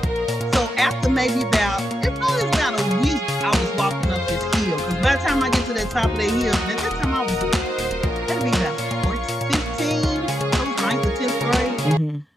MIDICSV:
0, 0, Header, 1, 6, 480
1, 0, Start_track
1, 0, Tempo, 500000
1, 32, Time_signature, 4, 2, 24, 8
1, 11492, End_track
2, 0, Start_track
2, 0, Title_t, "Analog synth pad"
2, 0, Program_c, 0, 89
2, 32, Note_on_c, 0, 70, 86
2, 32, Note_on_c, 0, 73, 76
2, 32, Note_on_c, 0, 77, 80
2, 33, Note_on_c, 0, 85, 92
2, 1933, Note_off_c, 0, 70, 0
2, 1951, Note_on_c, 0, 68, 84
2, 3834, Note_off_c, 0, 73, 0
2, 3834, Note_off_c, 0, 85, 0
2, 3852, Note_off_c, 0, 68, 0
2, 3869, Note_on_c, 0, 68, 85
2, 3870, Note_on_c, 0, 72, 76
2, 3871, Note_on_c, 0, 84, 91
2, 5754, Note_off_c, 0, 77, 0
2, 5771, Note_off_c, 0, 68, 0
2, 5772, Note_off_c, 0, 72, 0
2, 5772, Note_off_c, 0, 84, 0
2, 5794, Note_on_c, 0, 78, 78
2, 5795, Note_on_c, 0, 70, 83
2, 5795, Note_on_c, 0, 75, 76
2, 5796, Note_on_c, 0, 87, 93
2, 7694, Note_off_c, 0, 75, 0
2, 7694, Note_off_c, 0, 78, 0
2, 7695, Note_off_c, 0, 87, 0
2, 7710, Note_on_c, 0, 77, 79
2, 7711, Note_on_c, 0, 73, 76
2, 7712, Note_on_c, 0, 85, 93
2, 9595, Note_off_c, 0, 70, 0
2, 9613, Note_off_c, 0, 85, 0
2, 9635, Note_on_c, 0, 68, 84
2, 9635, Note_on_c, 0, 85, 92
2, 11492, Note_off_c, 0, 68, 0
2, 11492, Note_off_c, 0, 73, 0
2, 11492, Note_off_c, 0, 77, 0
2, 11492, Note_off_c, 0, 85, 0
2, 11492, End_track
3, 0, Start_track
3, 0, Title_t, "Violin section"
3, 0, Program_c, 1, 48
3, 33, Note_on_c, 1, 70, 113
3, 479, Note_off_c, 1, 70, 0
3, 512, Note_on_c, 1, 70, 96
3, 735, Note_off_c, 1, 70, 0
3, 753, Note_on_c, 1, 65, 88
3, 1232, Note_off_c, 1, 65, 0
3, 1951, Note_on_c, 1, 61, 87
3, 2175, Note_off_c, 1, 61, 0
3, 2189, Note_on_c, 1, 65, 96
3, 2670, Note_off_c, 1, 65, 0
3, 2671, Note_on_c, 1, 68, 98
3, 2899, Note_off_c, 1, 68, 0
3, 2910, Note_on_c, 1, 68, 105
3, 3358, Note_off_c, 1, 68, 0
3, 3393, Note_on_c, 1, 70, 104
3, 3872, Note_on_c, 1, 72, 115
3, 3873, Note_off_c, 1, 70, 0
3, 4318, Note_off_c, 1, 72, 0
3, 4355, Note_on_c, 1, 68, 101
3, 4592, Note_on_c, 1, 65, 95
3, 4594, Note_off_c, 1, 68, 0
3, 5513, Note_off_c, 1, 65, 0
3, 5792, Note_on_c, 1, 63, 87
3, 6015, Note_off_c, 1, 63, 0
3, 6029, Note_on_c, 1, 66, 97
3, 6505, Note_on_c, 1, 70, 99
3, 6510, Note_off_c, 1, 66, 0
3, 6737, Note_off_c, 1, 70, 0
3, 6749, Note_on_c, 1, 70, 109
3, 7197, Note_off_c, 1, 70, 0
3, 7228, Note_on_c, 1, 72, 113
3, 7709, Note_on_c, 1, 70, 112
3, 7710, Note_off_c, 1, 72, 0
3, 8177, Note_off_c, 1, 70, 0
3, 8189, Note_on_c, 1, 70, 95
3, 8414, Note_off_c, 1, 70, 0
3, 8430, Note_on_c, 1, 65, 90
3, 8878, Note_off_c, 1, 65, 0
3, 9633, Note_on_c, 1, 65, 94
3, 9856, Note_off_c, 1, 65, 0
3, 9876, Note_on_c, 1, 68, 98
3, 10354, Note_off_c, 1, 68, 0
3, 10357, Note_on_c, 1, 70, 98
3, 10587, Note_off_c, 1, 70, 0
3, 10599, Note_on_c, 1, 70, 110
3, 11277, Note_off_c, 1, 70, 0
3, 11319, Note_on_c, 1, 68, 104
3, 11492, Note_off_c, 1, 68, 0
3, 11492, End_track
4, 0, Start_track
4, 0, Title_t, "Grand piano"
4, 0, Program_c, 2, 0
4, 5791, Note_on_c, 2, 54, 89
4, 5791, Note_on_c, 2, 66, 101
4, 5792, Note_on_c, 2, 58, 77
4, 5792, Note_on_c, 2, 63, 77
4, 7083, Note_off_c, 2, 54, 0
4, 7083, Note_off_c, 2, 58, 0
4, 7083, Note_off_c, 2, 63, 0
4, 7083, Note_off_c, 2, 66, 0
4, 7113, Note_on_c, 2, 63, 80
4, 7114, Note_on_c, 2, 54, 84
4, 7114, Note_on_c, 2, 58, 77
4, 7114, Note_on_c, 2, 66, 97
4, 7684, Note_off_c, 2, 54, 0
4, 7684, Note_off_c, 2, 58, 0
4, 7684, Note_off_c, 2, 63, 0
4, 7684, Note_off_c, 2, 66, 0
4, 7712, Note_on_c, 2, 65, 97
4, 7713, Note_on_c, 2, 46, 87
4, 7713, Note_on_c, 2, 58, 79
4, 7713, Note_on_c, 2, 61, 82
4, 7714, Note_on_c, 2, 53, 79
4, 8883, Note_off_c, 2, 65, 0
4, 8884, Note_off_c, 2, 46, 0
4, 8884, Note_off_c, 2, 53, 0
4, 8884, Note_off_c, 2, 58, 0
4, 8884, Note_off_c, 2, 61, 0
4, 9393, Note_on_c, 2, 58, 75
4, 9393, Note_on_c, 2, 61, 75
4, 9393, Note_on_c, 2, 70, 91
4, 9394, Note_on_c, 2, 53, 82
4, 9604, Note_off_c, 2, 53, 0
4, 9604, Note_off_c, 2, 58, 0
4, 9604, Note_off_c, 2, 61, 0
4, 9604, Note_off_c, 2, 70, 0
4, 9633, Note_on_c, 2, 61, 80
4, 9634, Note_on_c, 2, 53, 90
4, 9634, Note_on_c, 2, 65, 95
4, 9635, Note_on_c, 2, 56, 82
4, 10924, Note_off_c, 2, 53, 0
4, 10924, Note_off_c, 2, 61, 0
4, 10924, Note_off_c, 2, 65, 0
4, 10925, Note_off_c, 2, 56, 0
4, 10953, Note_on_c, 2, 53, 87
4, 10953, Note_on_c, 2, 56, 77
4, 10953, Note_on_c, 2, 65, 95
4, 10954, Note_on_c, 2, 61, 81
4, 11492, Note_off_c, 2, 53, 0
4, 11492, Note_off_c, 2, 56, 0
4, 11492, Note_off_c, 2, 61, 0
4, 11492, Note_off_c, 2, 65, 0
4, 11492, End_track
5, 0, Start_track
5, 0, Title_t, "Analog synth bass"
5, 0, Program_c, 3, 38
5, 34, Note_on_c, 3, 34, 95
5, 243, Note_off_c, 3, 34, 0
5, 271, Note_on_c, 3, 46, 91
5, 377, Note_off_c, 3, 46, 0
5, 390, Note_on_c, 3, 46, 102
5, 496, Note_off_c, 3, 46, 0
5, 512, Note_on_c, 3, 34, 94
5, 617, Note_off_c, 3, 34, 0
5, 750, Note_on_c, 3, 46, 84
5, 856, Note_off_c, 3, 46, 0
5, 870, Note_on_c, 3, 46, 100
5, 976, Note_off_c, 3, 46, 0
5, 993, Note_on_c, 3, 34, 86
5, 1202, Note_off_c, 3, 34, 0
5, 1232, Note_on_c, 3, 46, 84
5, 1337, Note_off_c, 3, 46, 0
5, 1353, Note_on_c, 3, 46, 83
5, 1457, Note_off_c, 3, 46, 0
5, 1473, Note_on_c, 3, 34, 89
5, 1682, Note_off_c, 3, 34, 0
5, 1715, Note_on_c, 3, 46, 80
5, 1818, Note_off_c, 3, 46, 0
5, 1833, Note_on_c, 3, 46, 92
5, 1937, Note_off_c, 3, 46, 0
5, 1954, Note_on_c, 3, 37, 99
5, 2163, Note_off_c, 3, 37, 0
5, 2194, Note_on_c, 3, 49, 90
5, 2298, Note_off_c, 3, 49, 0
5, 2313, Note_on_c, 3, 49, 97
5, 2417, Note_off_c, 3, 49, 0
5, 2433, Note_on_c, 3, 37, 101
5, 2537, Note_off_c, 3, 37, 0
5, 2672, Note_on_c, 3, 49, 85
5, 2777, Note_off_c, 3, 49, 0
5, 2791, Note_on_c, 3, 49, 102
5, 2897, Note_off_c, 3, 49, 0
5, 2913, Note_on_c, 3, 37, 86
5, 3017, Note_off_c, 3, 37, 0
5, 3153, Note_on_c, 3, 49, 103
5, 3257, Note_off_c, 3, 49, 0
5, 3270, Note_on_c, 3, 49, 84
5, 3376, Note_off_c, 3, 49, 0
5, 3393, Note_on_c, 3, 37, 90
5, 3497, Note_off_c, 3, 37, 0
5, 3631, Note_on_c, 3, 49, 97
5, 3736, Note_off_c, 3, 49, 0
5, 3752, Note_on_c, 3, 49, 102
5, 3857, Note_off_c, 3, 49, 0
5, 3872, Note_on_c, 3, 41, 100
5, 4082, Note_off_c, 3, 41, 0
5, 4113, Note_on_c, 3, 29, 88
5, 4217, Note_off_c, 3, 29, 0
5, 4234, Note_on_c, 3, 29, 100
5, 4338, Note_off_c, 3, 29, 0
5, 4353, Note_on_c, 3, 41, 96
5, 4458, Note_off_c, 3, 41, 0
5, 4592, Note_on_c, 3, 29, 81
5, 4697, Note_off_c, 3, 29, 0
5, 4712, Note_on_c, 3, 29, 103
5, 4817, Note_off_c, 3, 29, 0
5, 4833, Note_on_c, 3, 41, 87
5, 5042, Note_off_c, 3, 41, 0
5, 5069, Note_on_c, 3, 29, 105
5, 5175, Note_off_c, 3, 29, 0
5, 5191, Note_on_c, 3, 29, 84
5, 5296, Note_off_c, 3, 29, 0
5, 5313, Note_on_c, 3, 41, 98
5, 5418, Note_off_c, 3, 41, 0
5, 5552, Note_on_c, 3, 29, 99
5, 5657, Note_off_c, 3, 29, 0
5, 5674, Note_on_c, 3, 29, 105
5, 5778, Note_off_c, 3, 29, 0
5, 5793, Note_on_c, 3, 39, 101
5, 6002, Note_off_c, 3, 39, 0
5, 6032, Note_on_c, 3, 27, 92
5, 6137, Note_off_c, 3, 27, 0
5, 6151, Note_on_c, 3, 27, 101
5, 6257, Note_off_c, 3, 27, 0
5, 6274, Note_on_c, 3, 39, 94
5, 6378, Note_off_c, 3, 39, 0
5, 6512, Note_on_c, 3, 27, 84
5, 6617, Note_off_c, 3, 27, 0
5, 6632, Note_on_c, 3, 27, 103
5, 6737, Note_off_c, 3, 27, 0
5, 6754, Note_on_c, 3, 39, 84
5, 6858, Note_off_c, 3, 39, 0
5, 6992, Note_on_c, 3, 27, 104
5, 7097, Note_off_c, 3, 27, 0
5, 7112, Note_on_c, 3, 27, 85
5, 7217, Note_off_c, 3, 27, 0
5, 7234, Note_on_c, 3, 39, 95
5, 7338, Note_off_c, 3, 39, 0
5, 7471, Note_on_c, 3, 27, 100
5, 7577, Note_off_c, 3, 27, 0
5, 7592, Note_on_c, 3, 27, 104
5, 7697, Note_off_c, 3, 27, 0
5, 7714, Note_on_c, 3, 34, 97
5, 7923, Note_off_c, 3, 34, 0
5, 7952, Note_on_c, 3, 46, 88
5, 8057, Note_off_c, 3, 46, 0
5, 8074, Note_on_c, 3, 46, 98
5, 8178, Note_off_c, 3, 46, 0
5, 8195, Note_on_c, 3, 34, 100
5, 8298, Note_off_c, 3, 34, 0
5, 8435, Note_on_c, 3, 46, 89
5, 8539, Note_off_c, 3, 46, 0
5, 8554, Note_on_c, 3, 46, 101
5, 8658, Note_off_c, 3, 46, 0
5, 8674, Note_on_c, 3, 34, 86
5, 8883, Note_off_c, 3, 34, 0
5, 8916, Note_on_c, 3, 46, 82
5, 9019, Note_off_c, 3, 46, 0
5, 9034, Note_on_c, 3, 46, 82
5, 9138, Note_off_c, 3, 46, 0
5, 9155, Note_on_c, 3, 34, 93
5, 9363, Note_off_c, 3, 34, 0
5, 9394, Note_on_c, 3, 46, 77
5, 9498, Note_off_c, 3, 46, 0
5, 9513, Note_on_c, 3, 46, 93
5, 9617, Note_off_c, 3, 46, 0
5, 9634, Note_on_c, 3, 37, 100
5, 9843, Note_off_c, 3, 37, 0
5, 9872, Note_on_c, 3, 49, 87
5, 9977, Note_off_c, 3, 49, 0
5, 9992, Note_on_c, 3, 49, 104
5, 10097, Note_off_c, 3, 49, 0
5, 10115, Note_on_c, 3, 37, 95
5, 10218, Note_off_c, 3, 37, 0
5, 10352, Note_on_c, 3, 49, 85
5, 10457, Note_off_c, 3, 49, 0
5, 10473, Note_on_c, 3, 49, 102
5, 10577, Note_off_c, 3, 49, 0
5, 10594, Note_on_c, 3, 37, 90
5, 10698, Note_off_c, 3, 37, 0
5, 10834, Note_on_c, 3, 49, 107
5, 10938, Note_off_c, 3, 49, 0
5, 10953, Note_on_c, 3, 49, 86
5, 11057, Note_off_c, 3, 49, 0
5, 11074, Note_on_c, 3, 37, 95
5, 11178, Note_off_c, 3, 37, 0
5, 11314, Note_on_c, 3, 49, 98
5, 11418, Note_off_c, 3, 49, 0
5, 11432, Note_on_c, 3, 49, 104
5, 11492, Note_off_c, 3, 49, 0
5, 11492, End_track
6, 0, Start_track
6, 0, Title_t, "Drums"
6, 33, Note_on_c, 9, 36, 122
6, 33, Note_on_c, 9, 42, 54
6, 129, Note_off_c, 9, 36, 0
6, 129, Note_off_c, 9, 42, 0
6, 153, Note_on_c, 9, 42, 27
6, 249, Note_off_c, 9, 42, 0
6, 272, Note_on_c, 9, 46, 106
6, 368, Note_off_c, 9, 46, 0
6, 392, Note_on_c, 9, 42, 53
6, 488, Note_off_c, 9, 42, 0
6, 513, Note_on_c, 9, 36, 125
6, 513, Note_on_c, 9, 38, 121
6, 513, Note_on_c, 9, 39, 90
6, 513, Note_on_c, 9, 42, 52
6, 609, Note_off_c, 9, 36, 0
6, 609, Note_off_c, 9, 38, 0
6, 609, Note_off_c, 9, 39, 0
6, 609, Note_off_c, 9, 42, 0
6, 633, Note_on_c, 9, 42, 27
6, 729, Note_off_c, 9, 42, 0
6, 752, Note_on_c, 9, 46, 101
6, 848, Note_off_c, 9, 46, 0
6, 873, Note_on_c, 9, 42, 54
6, 969, Note_off_c, 9, 42, 0
6, 993, Note_on_c, 9, 36, 123
6, 993, Note_on_c, 9, 42, 54
6, 1089, Note_off_c, 9, 36, 0
6, 1089, Note_off_c, 9, 42, 0
6, 1113, Note_on_c, 9, 42, 26
6, 1209, Note_off_c, 9, 42, 0
6, 1232, Note_on_c, 9, 46, 106
6, 1328, Note_off_c, 9, 46, 0
6, 1354, Note_on_c, 9, 42, 52
6, 1450, Note_off_c, 9, 42, 0
6, 1473, Note_on_c, 9, 36, 121
6, 1474, Note_on_c, 9, 38, 127
6, 1474, Note_on_c, 9, 39, 96
6, 1474, Note_on_c, 9, 42, 52
6, 1569, Note_off_c, 9, 36, 0
6, 1570, Note_off_c, 9, 38, 0
6, 1570, Note_off_c, 9, 39, 0
6, 1570, Note_off_c, 9, 42, 0
6, 1594, Note_on_c, 9, 42, 26
6, 1690, Note_off_c, 9, 42, 0
6, 1713, Note_on_c, 9, 46, 103
6, 1809, Note_off_c, 9, 46, 0
6, 1832, Note_on_c, 9, 42, 57
6, 1928, Note_off_c, 9, 42, 0
6, 1953, Note_on_c, 9, 36, 127
6, 1953, Note_on_c, 9, 42, 52
6, 2049, Note_off_c, 9, 36, 0
6, 2049, Note_off_c, 9, 42, 0
6, 2073, Note_on_c, 9, 42, 27
6, 2169, Note_off_c, 9, 42, 0
6, 2193, Note_on_c, 9, 46, 104
6, 2289, Note_off_c, 9, 46, 0
6, 2314, Note_on_c, 9, 42, 55
6, 2410, Note_off_c, 9, 42, 0
6, 2432, Note_on_c, 9, 38, 123
6, 2432, Note_on_c, 9, 39, 92
6, 2432, Note_on_c, 9, 42, 49
6, 2433, Note_on_c, 9, 36, 127
6, 2528, Note_off_c, 9, 38, 0
6, 2528, Note_off_c, 9, 39, 0
6, 2528, Note_off_c, 9, 42, 0
6, 2529, Note_off_c, 9, 36, 0
6, 2553, Note_on_c, 9, 42, 26
6, 2649, Note_off_c, 9, 42, 0
6, 2673, Note_on_c, 9, 39, 72
6, 2673, Note_on_c, 9, 46, 100
6, 2769, Note_off_c, 9, 39, 0
6, 2769, Note_off_c, 9, 46, 0
6, 2794, Note_on_c, 9, 42, 52
6, 2890, Note_off_c, 9, 42, 0
6, 2913, Note_on_c, 9, 36, 127
6, 2914, Note_on_c, 9, 42, 50
6, 3009, Note_off_c, 9, 36, 0
6, 3010, Note_off_c, 9, 42, 0
6, 3034, Note_on_c, 9, 42, 26
6, 3130, Note_off_c, 9, 42, 0
6, 3152, Note_on_c, 9, 46, 107
6, 3248, Note_off_c, 9, 46, 0
6, 3271, Note_on_c, 9, 42, 50
6, 3367, Note_off_c, 9, 42, 0
6, 3392, Note_on_c, 9, 38, 124
6, 3392, Note_on_c, 9, 39, 92
6, 3392, Note_on_c, 9, 42, 51
6, 3393, Note_on_c, 9, 36, 120
6, 3488, Note_off_c, 9, 38, 0
6, 3488, Note_off_c, 9, 39, 0
6, 3488, Note_off_c, 9, 42, 0
6, 3489, Note_off_c, 9, 36, 0
6, 3512, Note_on_c, 9, 42, 26
6, 3608, Note_off_c, 9, 42, 0
6, 3631, Note_on_c, 9, 46, 101
6, 3727, Note_off_c, 9, 46, 0
6, 3751, Note_on_c, 9, 42, 54
6, 3847, Note_off_c, 9, 42, 0
6, 3871, Note_on_c, 9, 42, 52
6, 3873, Note_on_c, 9, 36, 122
6, 3967, Note_off_c, 9, 42, 0
6, 3969, Note_off_c, 9, 36, 0
6, 3991, Note_on_c, 9, 42, 25
6, 4087, Note_off_c, 9, 42, 0
6, 4111, Note_on_c, 9, 46, 107
6, 4207, Note_off_c, 9, 46, 0
6, 4232, Note_on_c, 9, 42, 51
6, 4328, Note_off_c, 9, 42, 0
6, 4352, Note_on_c, 9, 38, 123
6, 4352, Note_on_c, 9, 39, 88
6, 4352, Note_on_c, 9, 42, 49
6, 4354, Note_on_c, 9, 36, 127
6, 4448, Note_off_c, 9, 38, 0
6, 4448, Note_off_c, 9, 39, 0
6, 4448, Note_off_c, 9, 42, 0
6, 4450, Note_off_c, 9, 36, 0
6, 4472, Note_on_c, 9, 42, 25
6, 4568, Note_off_c, 9, 42, 0
6, 4591, Note_on_c, 9, 46, 104
6, 4687, Note_off_c, 9, 46, 0
6, 4712, Note_on_c, 9, 42, 50
6, 4808, Note_off_c, 9, 42, 0
6, 4831, Note_on_c, 9, 42, 50
6, 4834, Note_on_c, 9, 36, 124
6, 4927, Note_off_c, 9, 42, 0
6, 4930, Note_off_c, 9, 36, 0
6, 4952, Note_on_c, 9, 42, 24
6, 5048, Note_off_c, 9, 42, 0
6, 5071, Note_on_c, 9, 46, 106
6, 5167, Note_off_c, 9, 46, 0
6, 5193, Note_on_c, 9, 42, 51
6, 5289, Note_off_c, 9, 42, 0
6, 5313, Note_on_c, 9, 36, 121
6, 5313, Note_on_c, 9, 38, 124
6, 5313, Note_on_c, 9, 39, 91
6, 5313, Note_on_c, 9, 42, 51
6, 5409, Note_off_c, 9, 36, 0
6, 5409, Note_off_c, 9, 38, 0
6, 5409, Note_off_c, 9, 39, 0
6, 5409, Note_off_c, 9, 42, 0
6, 5433, Note_on_c, 9, 42, 25
6, 5529, Note_off_c, 9, 42, 0
6, 5552, Note_on_c, 9, 46, 101
6, 5648, Note_off_c, 9, 46, 0
6, 5673, Note_on_c, 9, 42, 50
6, 5769, Note_off_c, 9, 42, 0
6, 5792, Note_on_c, 9, 42, 52
6, 5793, Note_on_c, 9, 36, 116
6, 5888, Note_off_c, 9, 42, 0
6, 5889, Note_off_c, 9, 36, 0
6, 5914, Note_on_c, 9, 42, 25
6, 6010, Note_off_c, 9, 42, 0
6, 6033, Note_on_c, 9, 46, 105
6, 6129, Note_off_c, 9, 46, 0
6, 6154, Note_on_c, 9, 42, 51
6, 6250, Note_off_c, 9, 42, 0
6, 6273, Note_on_c, 9, 36, 124
6, 6274, Note_on_c, 9, 38, 117
6, 6274, Note_on_c, 9, 39, 80
6, 6274, Note_on_c, 9, 42, 51
6, 6369, Note_off_c, 9, 36, 0
6, 6370, Note_off_c, 9, 38, 0
6, 6370, Note_off_c, 9, 39, 0
6, 6370, Note_off_c, 9, 42, 0
6, 6395, Note_on_c, 9, 42, 25
6, 6491, Note_off_c, 9, 42, 0
6, 6514, Note_on_c, 9, 39, 69
6, 6514, Note_on_c, 9, 46, 107
6, 6610, Note_off_c, 9, 39, 0
6, 6610, Note_off_c, 9, 46, 0
6, 6634, Note_on_c, 9, 42, 51
6, 6730, Note_off_c, 9, 42, 0
6, 6753, Note_on_c, 9, 42, 51
6, 6754, Note_on_c, 9, 36, 122
6, 6849, Note_off_c, 9, 42, 0
6, 6850, Note_off_c, 9, 36, 0
6, 6872, Note_on_c, 9, 42, 24
6, 6968, Note_off_c, 9, 42, 0
6, 6991, Note_on_c, 9, 46, 110
6, 7087, Note_off_c, 9, 46, 0
6, 7112, Note_on_c, 9, 42, 52
6, 7208, Note_off_c, 9, 42, 0
6, 7232, Note_on_c, 9, 38, 121
6, 7232, Note_on_c, 9, 39, 86
6, 7232, Note_on_c, 9, 42, 51
6, 7234, Note_on_c, 9, 36, 116
6, 7328, Note_off_c, 9, 38, 0
6, 7328, Note_off_c, 9, 39, 0
6, 7328, Note_off_c, 9, 42, 0
6, 7330, Note_off_c, 9, 36, 0
6, 7353, Note_on_c, 9, 42, 25
6, 7449, Note_off_c, 9, 42, 0
6, 7474, Note_on_c, 9, 46, 109
6, 7570, Note_off_c, 9, 46, 0
6, 7593, Note_on_c, 9, 42, 53
6, 7689, Note_off_c, 9, 42, 0
6, 7712, Note_on_c, 9, 42, 53
6, 7714, Note_on_c, 9, 36, 114
6, 7808, Note_off_c, 9, 42, 0
6, 7810, Note_off_c, 9, 36, 0
6, 7834, Note_on_c, 9, 42, 26
6, 7930, Note_off_c, 9, 42, 0
6, 7952, Note_on_c, 9, 46, 114
6, 8048, Note_off_c, 9, 46, 0
6, 8072, Note_on_c, 9, 42, 52
6, 8168, Note_off_c, 9, 42, 0
6, 8192, Note_on_c, 9, 38, 114
6, 8192, Note_on_c, 9, 39, 85
6, 8192, Note_on_c, 9, 42, 49
6, 8194, Note_on_c, 9, 36, 117
6, 8288, Note_off_c, 9, 38, 0
6, 8288, Note_off_c, 9, 39, 0
6, 8288, Note_off_c, 9, 42, 0
6, 8290, Note_off_c, 9, 36, 0
6, 8313, Note_on_c, 9, 42, 27
6, 8409, Note_off_c, 9, 42, 0
6, 8432, Note_on_c, 9, 46, 106
6, 8528, Note_off_c, 9, 46, 0
6, 8553, Note_on_c, 9, 42, 53
6, 8649, Note_off_c, 9, 42, 0
6, 8673, Note_on_c, 9, 42, 53
6, 8674, Note_on_c, 9, 36, 121
6, 8769, Note_off_c, 9, 42, 0
6, 8770, Note_off_c, 9, 36, 0
6, 8794, Note_on_c, 9, 42, 25
6, 8890, Note_off_c, 9, 42, 0
6, 8913, Note_on_c, 9, 46, 114
6, 9009, Note_off_c, 9, 46, 0
6, 9033, Note_on_c, 9, 42, 52
6, 9129, Note_off_c, 9, 42, 0
6, 9153, Note_on_c, 9, 38, 119
6, 9153, Note_on_c, 9, 39, 85
6, 9153, Note_on_c, 9, 42, 53
6, 9154, Note_on_c, 9, 36, 112
6, 9249, Note_off_c, 9, 38, 0
6, 9249, Note_off_c, 9, 39, 0
6, 9249, Note_off_c, 9, 42, 0
6, 9250, Note_off_c, 9, 36, 0
6, 9273, Note_on_c, 9, 42, 26
6, 9369, Note_off_c, 9, 42, 0
6, 9392, Note_on_c, 9, 46, 107
6, 9488, Note_off_c, 9, 46, 0
6, 9511, Note_on_c, 9, 42, 54
6, 9607, Note_off_c, 9, 42, 0
6, 9632, Note_on_c, 9, 42, 57
6, 9634, Note_on_c, 9, 36, 118
6, 9728, Note_off_c, 9, 42, 0
6, 9730, Note_off_c, 9, 36, 0
6, 9752, Note_on_c, 9, 42, 28
6, 9848, Note_off_c, 9, 42, 0
6, 9871, Note_on_c, 9, 46, 114
6, 9967, Note_off_c, 9, 46, 0
6, 9991, Note_on_c, 9, 42, 56
6, 10087, Note_off_c, 9, 42, 0
6, 10111, Note_on_c, 9, 38, 107
6, 10111, Note_on_c, 9, 39, 87
6, 10111, Note_on_c, 9, 42, 51
6, 10114, Note_on_c, 9, 36, 118
6, 10207, Note_off_c, 9, 38, 0
6, 10207, Note_off_c, 9, 39, 0
6, 10207, Note_off_c, 9, 42, 0
6, 10210, Note_off_c, 9, 36, 0
6, 10231, Note_on_c, 9, 42, 27
6, 10327, Note_off_c, 9, 42, 0
6, 10351, Note_on_c, 9, 39, 70
6, 10351, Note_on_c, 9, 46, 111
6, 10447, Note_off_c, 9, 39, 0
6, 10447, Note_off_c, 9, 46, 0
6, 10473, Note_on_c, 9, 42, 57
6, 10569, Note_off_c, 9, 42, 0
6, 10593, Note_on_c, 9, 42, 56
6, 10594, Note_on_c, 9, 36, 115
6, 10689, Note_off_c, 9, 42, 0
6, 10690, Note_off_c, 9, 36, 0
6, 10713, Note_on_c, 9, 42, 27
6, 10809, Note_off_c, 9, 42, 0
6, 10832, Note_on_c, 9, 46, 113
6, 10928, Note_off_c, 9, 46, 0
6, 10952, Note_on_c, 9, 42, 54
6, 11048, Note_off_c, 9, 42, 0
6, 11073, Note_on_c, 9, 38, 120
6, 11073, Note_on_c, 9, 39, 88
6, 11073, Note_on_c, 9, 42, 55
6, 11074, Note_on_c, 9, 36, 108
6, 11169, Note_off_c, 9, 38, 0
6, 11169, Note_off_c, 9, 39, 0
6, 11169, Note_off_c, 9, 42, 0
6, 11170, Note_off_c, 9, 36, 0
6, 11194, Note_on_c, 9, 42, 27
6, 11290, Note_off_c, 9, 42, 0
6, 11313, Note_on_c, 9, 46, 116
6, 11409, Note_off_c, 9, 46, 0
6, 11434, Note_on_c, 9, 42, 56
6, 11492, Note_off_c, 9, 42, 0
6, 11492, End_track
0, 0, End_of_file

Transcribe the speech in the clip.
So after maybe about it probably was about a week, I was walking up this hill because by the time I get to the top of that hill, and at that time I was what that'd be about 14, 15. So it was ninth or 10th grade. hmm